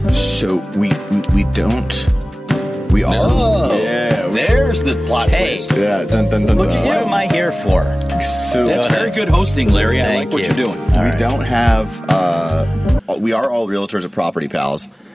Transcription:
0.00 3.25 G4 medium
0.04 3.25 D3 medium
0.04 2.43 G3 medium
0.04 3.25 C4 medium
0.04 3.25 B4 medium
0.08 0.43 A1 loud
0.08 2.45 C4 medium
0.08 kick loud
0.08 closed hi-hat medium
0.08 shaker medium
0.13 2.47 D4 medium
0.17 2.49 B4 medium
0.32 shaker soft
0.49 shaker medium
0.72 shaker soft
0.90 snare loud
0.90 closed hi-hat medium
0.90 shaker medium
1.12 shaker soft
1.29 2.28 C2 medium
1.29 kick medium
1.29 shaker soft
1.53 shaker soft
1.70 closed hi-hat medium
1.70 shaker medium
1.92 shaker soft
2.07 kick loud
2.07 shaker soft
2.32 shaker soft
2.49 3.29 G3 medium
2.49 3.30 C4 medium
2.49 snare loud
2.49 closed hi-hat medium
2.49 shaker medium
2.53 3.26 D4 medium
2.53 3.32 G4 medium
2.73 shaker soft
2.89 3.23 B1 loud
2.89 kick medium
2.89 shaker soft
3.12 shaker medium
3.23 6.42 F3 medium
3.28 3.63 C2 loud
3.28 6.46 D#3 medium
3.28 6.46 A#3 medium
3.28 6.44 D4 medium
3.28 6.46 F4 medium
3.28 kick loud
3.28 closed hi-hat medium
3.28 shaker medium
3.32 6.46 D#4 medium
3.36 6.49 A#3 medium
3.53 shaker soft
3.69 4.52 C5 medium
3.69 shaker medium
3.92 shaker medium
4.10 snare loud
4.10 closed hi-hat medium
4.10 shaker medium
4.31 shaker soft
4.49 5.48 D#2 medium
4.49 5.26 A4 medium
4.49 kick medium
4.49 shaker soft
4.90 closed hi-hat medium
4.90 shaker medium
5.11 shaker soft
5.25 5.30 C5 medium
5.25 kick medium
5.25 shaker soft
5.32 5.72 A#4 medium
5.52 shaker soft
5.68 6.12 C5 medium
5.68 snare loud
5.68 closed hi-hat medium
5.68 shaker medium
5.92 shaker soft
6.08 6.43 A1 medium
6.08 6.93 C#5 medium
6.08 shaker soft
6.43 9.62 G#3 medium
6.48 6.83 A#1 loud
6.48 9.66 C#3 medium
6.48 12.85 G#3 medium
6.48 9.64 C#4 medium
6.48 9.66 C#4 medium
6.48 9.66 D#4 medium
6.48 kick loud
6.48 closed hi-hat medium
6.48 shaker medium
6.52 9.66 D#4 medium
6.56 9.69 C#5 medium
6.72 shaker soft
6.88 7.32 F5 loud
6.88 shaker medium
7.12 shaker medium
7.29 7.71 D#5 loud
7.29 snare loud
7.29 closed hi-hat medium
7.29 shaker medium
7.51 shaker soft
7.69 8.68 C#2 medium
7.69 8.08 C#5 loud
7.69 kick medium
7.69 shaker soft
8.10 8.52 F5 loud
8.10 closed hi-hat medium
8.10 shaker medium
8.31 shaker soft
8.48 8.91 D#5 loud
8.48 shaker soft
8.71 shaker soft
8.88 9.49 C#5 medium
8.88 snare loud
8.88 closed hi-hat medium
8.88 shaker medium
9.12 shaker soft
9.28 9.63 G1 loud
9.28 kick medium
9.28 shaker soft
9.66 10.03 F1 loud
9.66 12.86 D#3 medium
9.66 12.84 G#3 medium
9.66 12.86 A#3 medium
9.66 12.99 G4 medium
9.66 kick loud
9.66 closed hi-hat medium
9.66 shaker medium
9.70 12.86 D#4 medium
9.75 12.88 G4 medium
9.79 12.90 A#4 medium
9.92 shaker soft
10.09 shaker medium
10.32 shaker medium
10.50 snare loud
10.50 closed hi-hat medium
10.50 shaker medium
10.71 shaker soft
10.89 11.88 G#1 medium
10.89 kick medium
10.89 shaker soft
11.29 closed hi-hat medium
11.29 shaker medium
11.51 shaker soft
11.67 kick medium
11.67 shaker soft
11.92 shaker soft
12.09 snare loud
12.09 closed hi-hat medium
12.09 shaker medium
12.32 shaker soft
12.49 12.83 G1 medium
12.49 shaker soft
12.85 12.99 G3 medium
12.89 12.99 A1 loud
12.89 12.99 D3 medium
12.89 12.99 C4 medium
12.89 12.99 B4 medium
12.89 kick loud
12.89 closed hi-hat medium
12.89 shaker medium
12.93 12.99 D4 medium

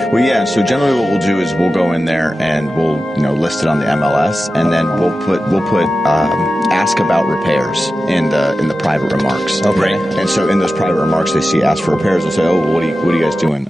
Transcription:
0.00 1.03 F2 medium
0.00 1.03 G#3 soft
0.00 0.23 A#3 soft
0.00 0.97 A#4 soft
0.00 1.89 F5 medium
0.21 0.48 G#3 soft
0.46 0.75 F3 soft
0.73 1.00 G#3 soft
1.00 1.93 G2 medium
1.00 1.32 D#3 soft
1.00 3.16 A#3 medium
1.00 1.91 A#4 soft
1.31 1.64 G3 soft
1.63 1.96 A#3 soft
1.94 2.24 D#4 soft
2.24 5.54 G#2 soft
2.24 2.57 D#3 soft
2.24 5.54 C5 soft
2.24 3.45 C6 medium
2.56 2.87 G#3 soft
2.86 3.18 C4 soft
3.16 3.47 D#4 soft
3.43 5.53 G#3 soft
3.43 3.74 C4 soft
3.43 4.53 F6 medium
3.72 4.01 G#3 soft
4.00 4.29 D#3 soft
4.27 4.56 G#3 soft
4.51 4.82 C4 soft
4.51 5.60 D#6 medium
4.81 5.08 D#4 soft
5.07 5.34 C4 medium
5.32 5.58 G#3 soft
5.57 7.66 A#2 medium
5.57 7.66 G3 medium
5.57 5.86 G3 medium
5.57 7.66 C#5 medium
5.57 8.44 A#5 medium
5.84 6.11 A#3 medium
6.10 6.37 C#4 soft
6.35 6.62 D#4 medium
6.61 6.88 C#4 medium
6.86 7.14 A#3 soft
7.12 7.41 G3 medium
7.40 7.65 A#3 medium
7.64 8.43 C3 medium
7.64 7.94 D#3 soft
7.64 8.70 G#3 medium
7.64 11.54 C5 medium
7.92 8.20 G#3 soft
8.19 8.47 C4 medium
8.46 8.70 D#4 soft
8.69 11.82 D#2 medium
8.69 8.99 D#3 medium
8.69 13.48 G3 medium
8.69 10.25 C6 medium
8.97 9.25 G3 medium
9.24 9.50 C4 soft
9.48 9.75 G3 medium
9.74 10.01 D#3 medium
9.99 10.26 G3 medium
10.23 10.52 C4 medium
10.23 11.81 D#6 medium
10.50 10.77 G3 medium
10.76 11.04 D#3 medium
11.02 11.30 G3 medium
11.29 11.57 C4 medium
11.56 11.81 G3 medium
11.79 13.48 E2 medium
11.79 12.09 E3 medium
11.79 13.48 C5 medium
11.79 13.09 C6 medium
12.08 12.36 G3 medium
12.35 12.62 A#3 medium
12.61 12.90 C4 soft
12.89 13.17 A#3 medium
13.07 13.18 D6 medium
13.16 13.44 G3 medium
13.16 13.24 C6 medium
13.23 13.34 A#5 medium
13.33 13.44 C6 medium
13.42 13.48 E3 medium
13.42 13.48 A#5 medium

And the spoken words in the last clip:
Well, yeah. So generally, what we'll do is we'll go in there and we'll you know list it on the MLS, and then we'll put we'll put um, ask about repairs in the in the private remarks. Okay. Right. And so in those private remarks, they see ask for repairs. They'll say, "Oh, well, what are you what are you guys doing?